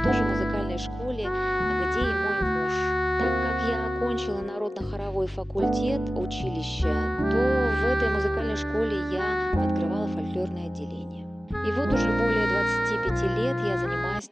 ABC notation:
X:1
M:4/4
L:1/8
Q:"Swing" 1/4=51
K:G
V:1 name="Muted trumpet"
E z F G F3 z | z3 F G2 D F | z3 _A _B2 =F A |]
V:2 name="Grand piano"
[A,B,Df]4 z [^A,CF^e]3 | z [A,B,Df]3 [G,DE]4 | [_A,C_Eg]4 [A,CD=F]4 |]
V:3 name="Upright bass" clef=bass
G,,,2- (3G,,, D,, _E,, D,,3 z | G,,,2- (3G,,, B,,, D,, D,,4 | =F,,3 F,, _B,,,2 =B,,,2 |]